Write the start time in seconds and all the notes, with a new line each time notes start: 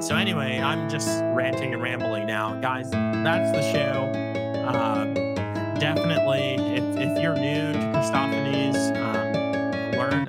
0.10 A2
0.58 E3
1.07 E4
1.53 C5
2.00 E4
2.48 C4
2.92 A2
3.13 E4
3.33 C#4
3.54 C#5
3.74 D5
3.94 C#5
4.14 C#4
4.35 C#5
4.54 D5
4.74 C#5
4.95 C#4
5.16 C#5
5.36 G#2
5.55 E4
5.76 D4
5.96 D5
6.16 E5
6.38 D5
6.58 D4
6.77 D5
6.96 E5
7.16 D5
7.36 D4
7.55 D5
7.74 A2
7.94 E4
8.14 C#4
8.32 C#5
8.53 D5
8.74 C#5
8.95 C#4
9.14 C#5
9.34 D5
9.53 C#5
9.72 C#4
9.93 C#5
10.11 C#3